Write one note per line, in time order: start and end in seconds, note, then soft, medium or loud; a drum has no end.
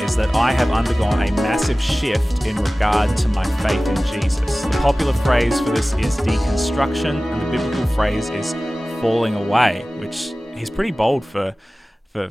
0.00 2.11 B3 medium
0.00 2.11 E4 medium
0.00 3.28 E4 medium
0.00 6.29 C#5 medium
0.00 2.11 D#5 medium
0.00 2.15 D#5 medium
0.00 6.29 B5 medium
0.08 0.42 C#2 loud
0.08 0.20 F#4 medium
0.08 kick loud
0.08 closed hi-hat medium
0.08 ride medium
0.08 shaker soft
0.24 closed hi-hat medium
0.34 0.42 C#4 medium
0.34 open hi-hat loud
0.34 high conga medium
0.34 shaker medium
0.49 0.81 C#2 loud
0.49 shaker soft
0.59 0.71 B3 loud
0.59 0.71 D#4 medium
0.59 0.71 E4 medium
0.59 0.72 G#4 loud
0.59 kick loud
0.59 clap loud
0.59 closed hi-hat medium
0.59 ride medium
0.59 shaker soft
0.75 0.78 B3 medium
0.75 closed hi-hat medium
0.86 1.32 C#2 loud
0.86 0.98 F#4 medium
0.86 open hi-hat loud
0.86 shaker medium
1.01 low conga medium
1.01 shaker soft
1.11 1.23 B3 medium
1.11 1.19 C#4 medium
1.11 1.23 D#4 medium
1.11 1.23 E4 medium
1.11 1.23 G#4 loud
1.11 kick loud
1.11 closed hi-hat medium
1.11 ride medium
1.11 high conga medium
1.11 shaker soft
1.27 closed hi-hat medium
1.27 low conga medium
1.37 1.50 B3 medium
1.37 1.50 D#4 medium
1.37 1.51 E4 medium
1.37 1.49 G#4 loud
1.37 1.51 C#5 medium
1.37 open hi-hat loud
1.37 shaker medium
1.52 1.66 B3 medium
1.52 1.56 B3 medium
1.52 1.66 D#4 medium
1.52 1.66 E4 medium
1.52 1.67 G#4 medium
1.52 shaker soft
1.63 1.75 F#4 medium
1.63 kick loud
1.63 clap loud
1.63 closed hi-hat medium
1.63 ride medium
1.63 shaker soft
1.79 closed hi-hat medium
1.89 2.00 B1 medium
1.89 1.97 C#4 medium
1.89 open hi-hat medium
1.89 high conga loud
1.89 low conga medium
1.89 shaker medium
2.05 shaker soft
2.15 2.49 B1 loud
2.15 6.25 A3 medium
2.15 6.25 D4 medium
2.15 6.29 D4 medium
2.15 2.27 G#4 loud
2.15 6.25 C#5 medium
2.15 kick loud
2.15 closed hi-hat medium
2.15 ride medium
2.15 shaker soft
2.30 2.34 B3 medium
2.30 closed hi-hat medium
2.41 2.53 F#4 medium
2.41 open hi-hat loud
2.41 high conga medium
2.41 shaker medium
2.56 2.88 B1 loud
2.56 shaker soft
2.66 2.75 C#4 medium
2.66 kick loud
2.66 clap loud
2.66 closed hi-hat medium
2.66 ride medium
2.66 shaker soft
2.72 6.29 A5 medium
2.82 closed hi-hat medium
2.92 3.39 B1 loud
2.92 3.04 G#4 loud
2.92 open hi-hat loud
2.92 shaker medium
3.08 3.11 B3 medium
3.08 low conga loud
3.08 shaker soft
3.18 3.30 F#4 medium
3.18 kick loud
3.18 closed hi-hat medium
3.18 ride medium
3.18 shaker soft
3.34 closed hi-hat medium
3.44 3.55 B1 loud
3.44 3.52 C#4 medium
3.44 open hi-hat medium
3.44 shaker medium
3.59 3.67 B1 medium
3.59 clap soft
3.59 low conga medium
3.59 shaker soft
3.70 3.82 C#4 medium
3.70 3.82 D4 medium
3.70 3.82 F#4 medium
3.70 3.82 G#4 loud
3.70 3.82 A4 loud
3.70 kick loud
3.70 clap loud
3.70 closed hi-hat medium
3.70 ride medium
3.70 shaker soft
3.85 3.89 B3 medium
3.85 3.93 C#4 medium
3.85 3.93 D4 medium
3.85 3.93 F#4 medium
3.85 3.94 B4 medium
3.85 closed hi-hat medium
3.96 4.07 A1 loud
3.96 4.08 F#4 medium
3.96 open hi-hat medium
3.96 shaker medium
4.12 shaker soft
4.22 4.56 B1 loud
4.22 4.30 C#4 medium
4.22 kick loud
4.22 closed hi-hat medium
4.22 ride medium
4.22 shaker soft
4.37 closed hi-hat medium
4.48 4.60 G#4 loud
4.48 open hi-hat loud
4.48 high conga medium
4.48 shaker medium
4.63 4.94 B1 loud
4.63 4.66 B3 medium
4.63 closed hi-hat soft
4.63 shaker soft
4.73 4.85 C#4 loud
4.73 4.85 D4 medium
4.73 4.85 F#4 medium
4.73 4.85 A4 loud
4.73 kick loud
4.73 clap loud
4.73 closed hi-hat medium
4.73 ride medium
4.73 shaker soft
4.89 closed hi-hat medium
4.99 5.46 B1 loud
4.99 5.07 C#4 medium
4.99 open hi-hat loud
4.99 shaker medium
5.14 low conga medium
5.14 shaker soft
5.25 5.37 C#4 loud
5.25 5.37 D4 medium
5.25 5.37 F#4 medium
5.25 5.37 G#4 loud
5.25 5.37 A4 loud
5.25 kick loud
5.25 closed hi-hat medium
5.25 ride medium
5.25 high conga medium
5.25 shaker soft
5.40 5.44 B3 medium
5.40 clap soft
5.40 closed hi-hat medium
5.40 high conga medium
5.40 low conga medium
5.51 5.63 C#4 medium
5.51 5.63 D4 medium
5.51 5.59 E4 medium
5.51 5.63 F#4 medium
5.51 5.63 C#5 medium
5.51 open hi-hat loud
5.51 shaker medium
5.66 5.74 C#4 medium
5.66 5.75 C#4 medium
5.66 5.74 D4 medium
5.66 5.74 F#4 medium
5.66 5.75 A4 medium
5.66 closed hi-hat soft
5.66 shaker soft
5.77 5.85 G#4 loud
5.77 kick loud
5.77 clap loud
5.77 closed hi-hat medium
5.77 ride medium
5.77 shaker soft
5.92 6.00 D2 medium
5.92 closed hi-hat medium
6.03 6.14 A1 loud
6.03 6.11 B3 medium
6.03 open hi-hat medium
6.03 high conga loud
6.03 low conga medium
6.03 shaker medium
6.18 6.26 E2 loud
6.18 6.24 G#4 medium
6.18 closed hi-hat soft
6.18 shaker soft
6.28 7.80 C#2 loud
6.28 11.18 E3 medium
6.28 11.19 E3 medium
6.28 11.18 B3 medium
6.28 11.19 B3 medium
6.28 6.53 C#4 loud
6.28 11.18 D#4 medium
6.28 11.19 E4 medium
6.28 11.20 G#4 loud
6.28 11.19 D#5 medium
6.28 kick loud
6.28 crash medium
6.38 11.18 C#5 medium
6.46 11.18 D#5 medium
6.52 11.18 B5 medium
7.58 snare medium
7.73 snare medium
7.84 kick medium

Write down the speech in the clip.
is that I have undergone a massive shift in regard to my faith in Jesus. The popular phrase for this is deconstruction, and the biblical phrase is falling away, which he's pretty bold for for